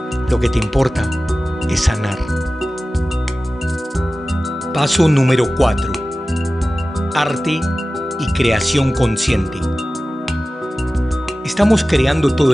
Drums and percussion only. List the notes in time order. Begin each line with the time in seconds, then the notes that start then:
0.12 open hi-hat, claves
0.28 kick, shaker
0.45 kick, open hi-hat, shaker
0.62 finger snap, open hi-hat, claves, shaker
0.79 open hi-hat, shaker
0.96 open hi-hat, shaker
1.04 open hi-hat
1.12 open hi-hat, claves, shaker
1.28 kick, open hi-hat, shaker
1.46 shaker
1.61 claves, shaker
1.78 open hi-hat, shaker
1.95 open hi-hat, shaker
2.12 open hi-hat, claves, shaker
2.28 open hi-hat, shaker
2.32 open hi-hat
2.36 open hi-hat
2.41 open hi-hat
2.46 kick, shaker
2.61 claves, shaker
2.78 open hi-hat
2.95 kick, shaker
3.11 open hi-hat, claves, shaker
3.28 finger snap, open hi-hat, shaker
3.45 open hi-hat, shaker
3.61 open hi-hat, claves, shaker
3.68 open hi-hat, shaker
3.73 shaker
3.78 open hi-hat, shaker
3.84 shaker
3.90 shaker
3.95 kick, open hi-hat, shaker
4.12 shaker
4.28 claves, shaker
4.45 open hi-hat, shaker
4.61 open hi-hat, shaker
4.78 open hi-hat, claves
4.95 finger snap, open hi-hat, shaker
5.12 shaker
5.28 claves, shaker
5.44 open hi-hat
5.61 kick, shaker
5.78 kick, open hi-hat, claves, shaker
5.94 finger snap, open hi-hat, shaker
6.12 open hi-hat, shaker
6.28 open hi-hat, claves, shaker
6.32 claves
6.36 open hi-hat, claves
6.41 claves
6.45 open hi-hat, shaker
6.61 kick, open hi-hat, shaker
6.78 claves, shaker
6.96 shaker
7.12 open hi-hat, shaker
7.29 claves, shaker
7.36 open hi-hat
7.45 open hi-hat
7.62 open hi-hat, shaker
7.78 claves, shaker
7.95 shaker
8.11 open hi-hat
8.27 kick, claves, shaker
8.44 open hi-hat, shaker
8.61 finger snap, open hi-hat, shaker
8.78 open hi-hat, claves, shaker
8.95 open hi-hat, shaker
9.03 open hi-hat
9.27 kick, open hi-hat, claves, shaker
9.46 shaker
9.62 shaker
9.79 open hi-hat, claves, shaker
9.95 open hi-hat, shaker
10.28 finger snap, open hi-hat, claves, shaker
10.45 shaker
10.63 shaker
10.71 shaker
10.78 open hi-hat, claves, shaker
10.87 shaker
10.95 kick, shaker
11.11 kick, open hi-hat, shaker
11.28 finger snap, open hi-hat, claves, shaker
11.45 open hi-hat, shaker
11.62 shaker
11.70 open hi-hat
11.79 open hi-hat, claves, shaker
11.88 shaker
11.95 kick, open hi-hat, shaker
12.04 shaker
12.11 open hi-hat, shaker
12.18 shaker
12.23 shaker
12.28 claves, shaker
12.40 claves
12.45 open hi-hat, shaker